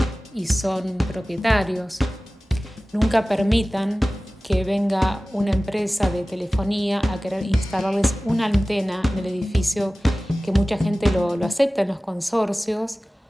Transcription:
0.00 kick medium
0.00 snare medium
0.00 clap medium
0.00 high conga medium
0.12 closed hi-hat soft
0.25 closed hi-hat medium
0.39 closed hi-hat medium
0.49 kick medium
0.49 closed hi-hat medium
0.49 muted conga medium
0.61 snare soft
0.61 closed hi-hat soft
0.75 closed hi-hat soft
0.75 muted conga soft
0.87 closed hi-hat soft
1.00 kick loud
1.00 snare loud
1.00 clap medium
1.00 high conga medium
1.13 closed hi-hat soft
1.24 open hi-hat medium
1.38 closed hi-hat soft
1.38 high conga medium
1.50 kick loud
1.50 closed hi-hat medium
1.50 muted conga medium
1.62 closed hi-hat soft
1.76 closed hi-hat medium
1.76 muted conga soft
1.89 closed hi-hat soft
2.01 kick loud
2.01 snare loud
2.01 clap medium
2.01 high conga medium
2.13 closed hi-hat soft
2.26 closed hi-hat medium
2.41 closed hi-hat soft
2.51 kick loud
2.51 closed hi-hat medium
2.51 muted conga soft
2.63 snare soft
2.63 closed hi-hat soft
2.77 closed hi-hat medium
2.77 muted conga soft
2.89 closed hi-hat soft
3.01 kick loud
3.01 snare loud
3.01 clap medium
3.01 high conga medium
3.15 closed hi-hat soft
3.26 open hi-hat medium
3.39 closed hi-hat soft
3.39 high conga medium
3.52 kick loud
3.52 closed hi-hat medium
3.52 muted conga medium
3.63 closed hi-hat soft
3.77 closed hi-hat medium
3.77 muted conga soft
3.91 closed hi-hat soft
4.02 kick loud
4.02 snare loud
4.02 clap medium
4.02 high conga medium
4.14 closed hi-hat soft
4.27 closed hi-hat medium
4.41 closed hi-hat soft
4.52 kick loud
4.52 closed hi-hat medium
4.52 muted conga medium
4.64 closed hi-hat soft
4.77 closed hi-hat medium
4.77 muted conga soft
4.89 closed hi-hat soft
5.02 kick loud
5.02 snare loud
5.02 clap medium
5.02 high conga medium
5.14 closed hi-hat soft
5.26 open hi-hat medium
5.40 closed hi-hat soft
5.40 high conga medium
5.52 kick loud
5.52 closed hi-hat medium
5.52 muted conga medium
5.64 closed hi-hat soft
5.78 closed hi-hat medium
5.78 muted conga soft
5.92 closed hi-hat soft
6.03 kick loud
6.03 snare medium
6.03 clap medium
6.03 high conga medium
6.15 closed hi-hat soft
6.27 closed hi-hat medium
6.41 closed hi-hat soft
6.52 kick loud
6.52 closed hi-hat medium
6.52 muted conga medium
6.64 closed hi-hat soft
6.78 closed hi-hat soft
6.78 muted conga soft
6.91 closed hi-hat soft
7.03 kick loud
7.03 snare loud
7.03 clap medium
7.03 high conga medium
7.16 closed hi-hat soft
7.27 open hi-hat medium
7.41 closed hi-hat soft
7.41 high conga medium
7.54 kick loud
7.54 crash loud
7.54 muted conga medium
7.65 closed hi-hat medium
7.79 closed hi-hat medium
7.79 muted conga medium
7.93 closed hi-hat medium
8.04 kick loud
8.04 snare loud
8.04 clap loud
8.04 high conga medium
8.16 closed hi-hat soft
8.29 open hi-hat medium
8.29 low conga medium
8.43 closed hi-hat medium
8.53 kick loud
8.53 closed hi-hat medium
8.53 muted conga medium
8.65 closed hi-hat soft
8.79 closed hi-hat medium
8.92 closed hi-hat medium
9.04 kick loud
9.04 snare loud
9.04 clap loud
9.04 high conga medium
9.17 closed hi-hat medium
9.17 high conga medium
9.29 closed hi-hat medium
9.42 closed hi-hat medium
9.42 high conga medium
9.55 kick loud
9.55 closed hi-hat medium
9.55 muted conga medium
9.67 closed hi-hat soft
9.79 closed hi-hat medium
9.79 muted conga medium
9.95 closed hi-hat soft
10.05 kick loud
10.05 snare loud
10.05 clap medium
10.05 high conga medium
10.18 closed hi-hat soft
10.30 open hi-hat medium
10.30 low conga medium
10.45 closed hi-hat medium
10.55 kick loud
10.55 closed hi-hat medium
10.55 muted conga medium
10.68 closed hi-hat soft
10.80 closed hi-hat medium
10.80 muted conga soft
10.80 low conga medium
10.93 closed hi-hat medium
11.05 kick loud
11.05 snare loud
11.05 clap loud
11.05 high conga medium
11.18 closed hi-hat soft
11.18 high conga medium
11.29 closed hi-hat medium
11.43 closed hi-hat medium
11.43 high conga medium

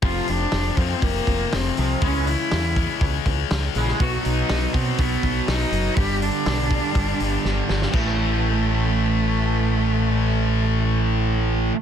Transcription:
0.02 0.19 F1 medium
0.02 0.26 F2 medium
0.02 0.76 F2 medium
0.02 0.27 C3 medium
0.02 0.77 C3 medium
0.02 0.27 F3 medium
0.02 0.76 F3 loud
0.02 0.32 F4 medium
0.02 kick loud
0.02 open hi-hat medium
0.28 0.45 F1 medium
0.28 0.50 F2 medium
0.28 0.51 C3 medium
0.28 0.79 D4 loud
0.28 open hi-hat medium
0.52 0.69 F1 medium
0.52 0.75 F2 medium
0.52 0.76 C3 medium
0.52 snare loud
0.52 open hi-hat medium
0.77 0.94 F2 medium
0.77 1.00 F2 medium
0.77 2.02 F2 medium
0.77 1.01 C3 medium
0.77 2.01 C3 medium
0.77 2.00 F3 medium
0.77 1.04 C4 medium
0.77 kick medium
0.77 open hi-hat medium
1.02 1.19 F1 medium
1.02 1.25 F2 medium
1.02 1.25 C3 medium
1.02 1.56 A#3 loud
1.02 kick loud
1.02 open hi-hat medium
1.27 1.44 F1 medium
1.27 1.50 F2 medium
1.27 1.50 C3 medium
1.27 kick medium
1.27 open hi-hat medium
1.52 1.70 F1 medium
1.52 1.75 F2 medium
1.52 1.75 C3 medium
1.52 2.03 C4 medium
1.52 snare loud
1.52 open hi-hat medium
1.77 1.94 C2 medium
1.77 2.01 F2 medium
1.77 2.01 C3 medium
1.77 2.02 F3 loud
1.77 open hi-hat medium
2.01 2.35 C#2 loud
2.01 2.75 C#3 medium
2.01 2.25 C#3 medium
2.01 2.26 E3 medium
2.01 2.75 G#3 medium
2.01 2.26 G#3 loud
2.01 2.76 C#4 loud
2.01 2.29 C#4 medium
2.01 kick loud
2.01 open hi-hat medium
2.27 2.49 C#3 medium
2.27 2.49 E3 medium
2.27 3.02 E4 medium
2.27 open hi-hat medium
2.51 2.85 E2 medium
2.51 2.74 C#3 medium
2.51 2.74 E3 medium
2.51 snare loud
2.51 open hi-hat medium
2.76 2.99 C#3 medium
2.76 3.99 C#3 medium
2.76 2.99 E3 medium
2.76 4.00 G#3 medium
2.76 3.99 C#4 medium
2.76 kick medium
2.76 open hi-hat medium
3.01 3.18 C#2 medium
3.01 3.24 C#3 medium
3.01 3.24 E3 medium
3.01 kick loud
3.01 open hi-hat medium
3.26 3.42 C#2 medium
3.26 3.49 C#3 medium
3.26 3.49 E3 medium
3.26 kick medium
3.26 open hi-hat soft
3.50 3.67 C#2 medium
3.50 3.74 C#3 medium
3.50 3.74 E3 medium
3.50 snare loud
3.50 open hi-hat medium
3.75 3.92 A#1 medium
3.75 3.99 C#3 medium
3.75 3.99 E3 medium
3.75 4.00 G#3 loud
3.75 open hi-hat medium
3.88 snare soft
4.00 4.17 B1 loud
4.00 4.73 B2 medium
4.00 4.73 F#3 medium
4.00 4.74 B3 medium
4.00 4.24 F#4 medium
4.00 kick loud
4.00 open hi-hat medium
4.25 4.42 B1 medium
4.25 4.76 D#4 loud
4.25 open hi-hat medium
4.49 4.66 B1 medium
4.49 snare loud
4.49 open hi-hat medium
4.74 4.91 B2 medium
4.74 5.97 B2 medium
4.74 5.97 F#3 medium
4.74 5.96 B3 medium
4.74 5.01 C4 medium
4.74 kick medium
4.74 open hi-hat medium
4.98 5.15 B1 medium
4.98 5.96 B2 medium
4.98 5.96 F#3 medium
4.98 5.48 B3 medium
4.98 5.97 B3 medium
4.98 kick loud
4.98 open hi-hat medium
5.23 5.40 B1 medium
5.23 kick medium
5.23 open hi-hat medium
5.48 5.64 B1 medium
5.48 5.99 D#4 medium
5.48 snare loud
5.48 open hi-hat medium
5.72 5.88 F#1 medium
5.72 open hi-hat medium
5.97 6.29 G1 medium
5.97 6.69 G2 medium
5.97 6.70 D3 loud
5.97 6.69 G3 medium
5.97 6.21 G4 loud
5.97 kick loud
5.97 open hi-hat medium
6.22 7.65 D4 loud
6.22 open hi-hat medium
6.46 6.79 B1 medium
6.46 snare loud
6.46 open hi-hat medium
6.70 7.93 G2 medium
6.70 7.92 D3 medium
6.70 7.91 G3 medium
6.70 kick medium
6.70 open hi-hat medium
6.93 7.12 G1 loud
6.93 7.91 G2 medium
6.93 7.92 D3 medium
6.93 7.92 G3 medium
6.93 kick loud
6.93 open hi-hat medium
7.20 7.36 G1 medium
7.20 open hi-hat medium
7.45 7.61 G1 medium
7.45 snare medium
7.69 7.86 G1 medium
7.69 snare medium
7.82 snare medium
7.92 11.70 A1 medium
7.92 11.72 A2 medium
7.92 11.75 E3 loud
7.92 11.71 A3 medium
7.92 kick loud
7.92 crash medium
7.96 11.77 A3 loud

